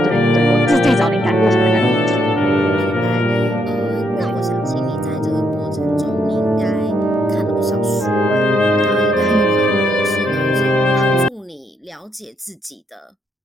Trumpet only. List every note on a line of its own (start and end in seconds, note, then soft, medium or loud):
0.11 0.66 D5 medium
0.67 1.03 G4 medium
1.23 2.32 A4 medium
2.36 2.92 A#4 medium
2.93 3.49 A#4 medium
8.01 9.10 C5 medium
9.14 10.25 D5 medium
10.27 11.28 C5 medium